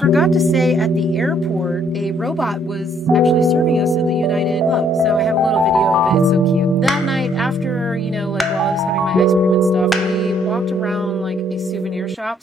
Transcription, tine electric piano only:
\new Staff \with { instrumentName = "Tine electric piano" } { \time 4/4 \key e \minor \tempo 4 = 79 << { r1 | r4. d''8 e''8 e''8 g''16 a''16 <a'' b''>16 d'''16~ | d'''16 r2 r8. e''16 gis''16 ais''16 cis'''16~ | cis'''16 r2. r8. | } \\ { <e b fis' g' d''>1 | <e b g' a' b' fis''>2.~ <e b g' a' b' fis''>8 r8 | <cis fis e' ais' d''>1 | <fis fis' a' b' d''>1 | } >> }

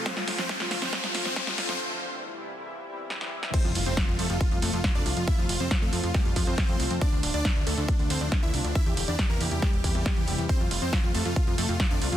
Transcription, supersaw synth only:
\new Staff \with { instrumentName = "Supersaw synth" } { \time 4/4 \key f \major \tempo 4 = 138 <c' c''>16 f'16 f'16 <c' c''>16 <c' c''>16 f'16 f'16 <c' c''>16 <c' c''>16 f'16 f'16 <c' c''>16 <c' c''>16 f'16 f'16 <c' c''>16 | r1 | <c' c''>16 f'16 f'16 <c' c''>16 f'16 f'16 <a a'>16 f'16 f'16 f'16 <a a'>16 f'16 r16 <d' d''>16 f'16 f'16 | <e' e''>16 f'16 f'16 <c' c''>16 f'16 <a a'>16 f'16 f'16 <g g'>16 f'16 f'16 <c' c''>4 r16 |
<d' d''>16 d'16 d'16 <d' d''>16 d'16 d'16 <a a'>16 d'16 d'16 d'16 <c' c''>16 d'16 d'16 <e' e''>16 d'16 d'16 | <e' e''>16 g'16 g'16 <d' d''>16 g'16 <bes bes'>16 g'16 g'16 <g g'>16 g'16 g'16 <g g'>4 r16 | <c' c''>16 f'16 f'16 <c' c''>16 f'16 f'16 <a a'>16 f'16 f'16 f'16 <a a'>16 f'16 f'16 <d' d''>16 f'16 f'16 | }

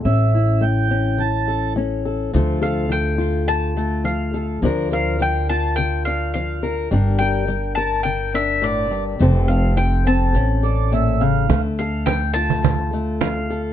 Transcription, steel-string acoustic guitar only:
\new Staff \with { instrumentName = "Steel-string acoustic guitar" } { \time 4/4 \key d \minor \tempo 4 = 105 << { cis'8 e'4 cis'4 a'8 cis'8 a'8 | <f a f' a'>8 a'4 f'4 a4 a'8 | <f d' f' bes'>8 bes'4 f'4 d'4 bes'8 | <g d' bes'>8 bes'4 bes'4 d'4. |
<f a c' a'>8 a'4 c'8 cis'8 a'4. | a8 a'4 f'4 a4 a'8 | } \\ { a,4 a4 e4 a4 | d4 f4 a,4 f4 | d4 f4 d4 f4 | g,4 g4 d4 a,8 g,8 |
f,4 f4 a,4 bes,8 cis8 | d4 f4 a,4 f4 | } >> }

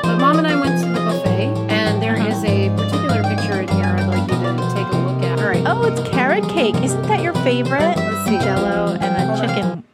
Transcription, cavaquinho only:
\new Staff \with { instrumentName = "Cavaquinho" } { \time 4/4 \key c \minor \tempo 4 = 98 <f' aes' c'' ees''>8 <f' aes' c'' ees''>16 <f' aes' c'' ees''>16 r16 <aes' c'' ees''>16 <f' aes' c'' ees''>16 <aes' c'' ees''>16 <g' a' cis'' g''>8 <g' a' cis'' g''>16 <g' a' cis'' g''>16 <g' a' cis'' g''>16 <a' cis'' g''>8 <a' cis'' g''>16 | <f' aes' c'' d''>8 <f' aes' c'' d''>16 <f' aes' c'' d''>16 r16 <aes' c'' d''>16 <f' aes' c'' d''>16 <aes' c'' d''>16 <d' g' b' f''>8 <d' g' b' f''>16 <d' g' b' f''>16 <d' g' b' f''>16 <g' b' f''>8 <g' b' f''>16 | <ees' bes' c'' ees''>8 <ees' bes' c'' ees''>16 <ees' bes' c'' ees''>16 r16 <bes' c'' ees''>16 <ees' bes' c'' ees''>16 <bes' c'' ees''>16 <ees' bes' c'' ees''>8 <ees' bes' c'' ees''>16 <ees' bes' c'' ees''>16 <ees' bes' c'' ees''>16 <bes' c'' ees''>8 <bes' c'' ees''>16 | \key c \major <e' b' c'' e''>16 <b' c'' e''>16 r16 <b' c'' e''>8 <b' c'' e''>16 <e' b' c'' e''>16 <b' c'' e''>16 <g' c'' f'' aes''>8 r16 <c'' f'' aes''>8 <c'' f'' aes''>16 <g' c'' f'' aes''>16 <c'' f'' aes''>16 | }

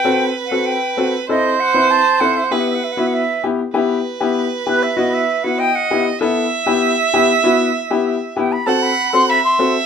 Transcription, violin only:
\new Staff \with { instrumentName = "Violin" } { \time 2/4 \key e \minor \tempo 4 = 97 b'2 | c''2 | b'4. r8 | b'2~ |
b'4 dis''4 | e''2~ | e''4. r8 | fis''4 e''4 | }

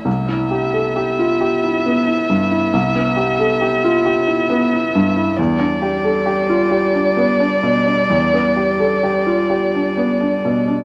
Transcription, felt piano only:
\new Staff \with { instrumentName = "Felt piano" } { \time 3/4 \key c \major \tempo 4 = 67 c,16 e'16 g'16 a'16 g'16 f'16 g'16 e'16 b16 e'16 g,16 e'16 | c,16 b16 g'16 a'16 g'16 f'16 g'16 e'16 b16 e'16 g,16 e'16 | e,16 d'16 g'16 a'16 g'16 f'16 g'16 d'16 b16 d'16 b,16 d'16 | e,16 b16 g'16 a'16 g'16 f'16 g'16 d'16 b16 d'16 b,16 d'16 | }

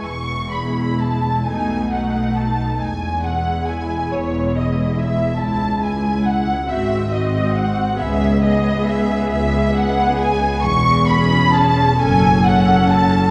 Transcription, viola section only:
\new Staff \with { instrumentName = "Viola section" } { \time 6/8 \key e \major \tempo 4. = 45 r8 <gis e'>4 <a dis'>8 <a dis'>4 | r8 <gis e'>4. <gis e'>4 | <gis e'>8 <gis e'>4 <bis fis'>8 <bis fis'>4 | <b gis'>8 <b gis'>4. <b gis'>4 |
\key cis \minor r8 <cis' gis'>4 <cis' a'>8 <cis' a'>4 | }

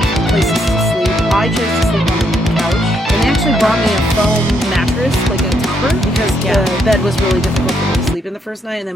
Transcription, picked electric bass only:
\new Staff \with { instrumentName = "Picked electric bass" } { \clef bass \time 4/4 \key e \minor \tempo 4 = 118 a,,16 a,,16 a,,16 a,,16 ais,,16 a,,8 r16 a,,16 a,,16 a,,8 e,8 a,,8 | a,,16 a,,16 a,,16 a,,16 ais,,16 a,,8 r16 a,,16 a,,16 a,,8 ais,,8 f,16 a,,16 | e,,16 e,,8 e,,16 c,16 e,,16 e,,8 b,,16 e,,16 e,,16 e,,16 g,,8 e,,16 e,,16 | e,,16 e,,8 e,,16 c,16 e,,16 e,,8 b,,16 e,,16 e,,16 e,,16 g,,8 e,,16 e,,16 | }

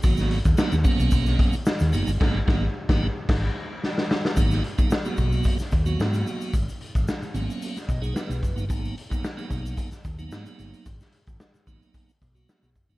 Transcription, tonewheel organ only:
<<
  \new Staff \with { instrumentName = "Tonewheel organ" } { \time 4/4 \key gis \minor \tempo 4 = 111 r1 | r1 | r1 | r2 r8 dis''16 gis'16 b'4 |
r1 | r1 | }
  \new Staff \with { instrumentName = "Tonewheel organ" } { \time 4/4 \key gis \minor <fis ais b fis'>8. r16 <fis ais b dis'>16 r16 <fis ais b cis'>4~ <fis ais b cis'>16 r8. <fis ais b dis'>16 r16 | <fis ais b>8 <fis ais b>8 r16 <fis ais b dis'>8 r2 r16 | <fis ais b dis'>8 r16 <fis ais b dis'>16 r16 <fis ais b fis'>4 r8 <fis ais b fis'>4~ <fis ais b fis'>16 | r4. <fis ais b cis'>8. r8 <fis ais b dis'>8. r16 <fis ais b dis'>16 |
<fis ais b dis'>8 r16 <fis ais b dis'>16 r16 <fis ais b dis'>4 r8 <fis ais b dis'>4~ <fis ais b dis'>16 | r4. <fis ais b dis'>8. r8 <fis ais b fis'>8. r16 <fis ais b dis'>16 | }
>>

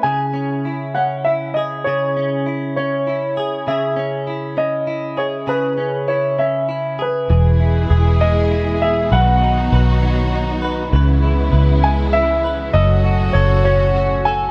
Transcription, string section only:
\new Staff \with { instrumentName = "String section" } { \clef bass \time 6/8 \key cis \minor \tempo 4. = 66 << { r2. | r2. | r2. | r2. |
<e gis e' gis'>2. | <dis fis dis' fis'>2. | <e gis b e'>2. | <cis fis cis' fis'>2. | } \\ { r2. | r2. | r2. | r2. |
b,2.~ | b,2. | cis2. | a,2. | } >> }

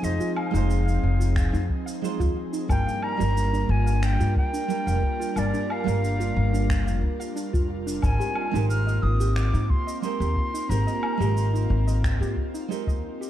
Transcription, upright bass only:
\new Staff \with { instrumentName = "Upright bass" } { \clef bass \time 4/4 \key g \phrygian \tempo 4 = 90 f,,16 r8 f,,8. f,,8. f,16 r8. ees,16 r8 | g,,16 r8 g,,8. g,,8. g,16 r8. f,,16 r8 | g,,16 r8 g,,8. g,,8. f,,16 r8. f,,8. | aes,,16 r8 aes,,8. aes,,8. aes,16 r8. ees,16 r8 |
aes,,16 r8 aes,,8. aes,,8. aes,16 r8. ees,16 r8 | }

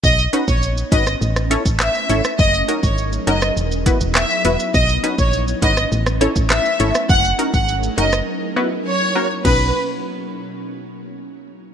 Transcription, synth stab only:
\new Staff \with { instrumentName = "Synth stab" } { \time 4/4 \key b \major \tempo 4 = 102 r8 <cis' dis' fis' b'>8 r8 <cis' dis' fis' b'>8 r8 <cis' e' a' cis''>8 r8 <cis' e' a' cis''>8 | r8 <cis' dis' fis' ais'>8 r8 <cis' dis' fis' ais'>8 r8 <b e' fis' b'>8 r8 <b e' fis' b'>8 | r8 <cis' dis' fis' b'>8 r8 <cis' dis' fis' b'>8 r8 <cis' e' a' cis''>8 r8 <cis' e' a' cis''>8 | r8 <cis' dis' fis' ais'>8 r8 <cis' dis' fis' ais'>8 r8 <b e' fis' b'>8 r8 <ais cis' fis' ais'>8 |
<cis' dis' fis' b'>8 r2. r8 | }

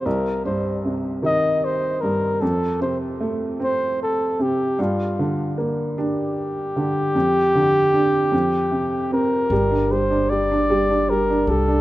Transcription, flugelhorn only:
\new Staff \with { instrumentName = "Flugelhorn" } { \time 6/8 \key g \minor \tempo 4. = 51 bes'8 c''8 r8 ees''8 c''8 bes'8 | a'8 c''8 r8 c''8 a'8 g'8 | f'4 r8 g'4.~ | g'2~ g'8 bes'8~ |
bes'8 c''8 d''4 bes'8 a'8 | }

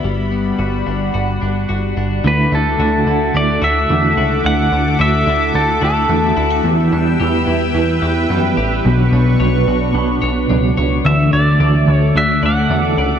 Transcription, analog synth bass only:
\new Staff \with { instrumentName = "Analog synth bass" } { \clef bass \time 4/4 \key g \lydian \tempo 4 = 109 g,,4 g,,8 g,,8 g,,8 g,,8 g,,8 g,,8 | \key d \major d,8 d,8 d,8 d,8 d,8 d,8 e,8 cis,8 | d,8 d,8 d,8 d,8 d,8 d,8 e,8 d,8 | e,8 e,8 e,8 e,8 e,8 e,8 fis,8 a,,8 |
b,,8 b,,8 b,,8 b,,8 b,,8 b,,8 cis,8 cis,8 | d,8 d,8 d,8 d,8 d,8 d,8 e,8 cis,8 | }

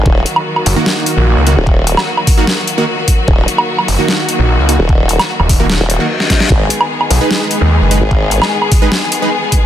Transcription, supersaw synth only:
\new Staff \with { instrumentName = "Supersaw synth" } { \time 4/4 \key dis \phrygian \tempo 4 = 149 r4. r16 <dis ais fis'>4.~ <dis ais fis'>16 <dis ais fis'>16 r16 | r4. r16 <dis ais fis'>16 r8. <dis ais fis'>16 r4 | r4. r16 <dis ais fis'>4.~ <dis ais fis'>16 <dis ais fis'>16 r16 | r4. r16 <dis ais fis'>16 r8. <dis ais fis'>16 r4 |
r4. r16 <gis dis' b'>4.~ <gis dis' b'>16 <gis dis' b'>16 r16 | r4. r16 <gis dis' b'>16 r8. <gis dis' b'>16 r4 | }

